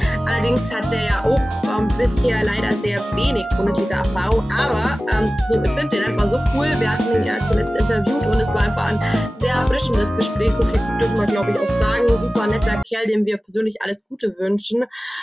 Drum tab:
CC |----------------|----------------|----------------|x---------------|
HH |x-x-x-o-x-xxx-x-|x-x-x-o-x-x-x-x-|x-x-x-oxx-x-x-x-|--x-x-o-x-x-x-x-|
SD |----o-------o---|----o-------o---|----o-------o---|----o-------o---|
BD |o-------o-o---oo|o-------o-o---o-|o-----o-o-o---o-|o-------o-o---o-|

CC |----------------|----------------|
HH |x-x-x-o-x-x-x-x-|x-x-x-o-x-xxx-x-|
SD |----o-------o---|----o-------o---|
BD |o-------o-o---oo|o-------o-o---o-|